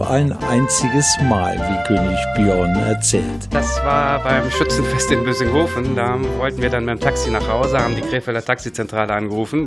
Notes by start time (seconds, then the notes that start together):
0.01 F2 F3 C4 E4 A4
0.39 D2 F3 C4 E4 A4 C5
0.78 E2 F3 C4 E4 A4 F5
0.83 A5
1.17 F2 F3 C4 E4 A4
1.21 E5 G5
1.56 D2 D3 F3 C4 D4 A4 D5
1.60 F5
1.96 C2 D3 F3 C4 D4 A4
2.35 G1 D3 F3 C4 D4 A4
2.73 A1 D3 F3 C4 D4 A4
3.13 G1 D3 F3 A#3 D4 G4
3.51 C2 D3 F3 A#3 D4 G4 A#4 D5
3.76 A#4 E5
3.90 A#1 D3 F3 A#3 D4 G4
4.29 D2 D3 F3 A#3 D4 G4 A#4 D5
4.53 G4 C5
4.67 C2 C3 F3 A#3 F4 G4
5.06 E2 C3 F3 A#3 F4 G4
5.45 F2 C3 F3 A#3 F4 G4
5.83 G2 C3 F3 A#3 F4 G4
6.22 C2 C3 G3 B3 E4 G4
6.61 D2 C3 G3 B3 E4 G4
7.01 C2 C3 G3 B3 E4 G4 B4
7.24 A4
7.39 B1 C3 G3 B3 E4 G4 B4
7.63 C5
7.78 A1 C#3 E3 A3 C#4 G4 C#5
8.02 E4, muted upright bass stroke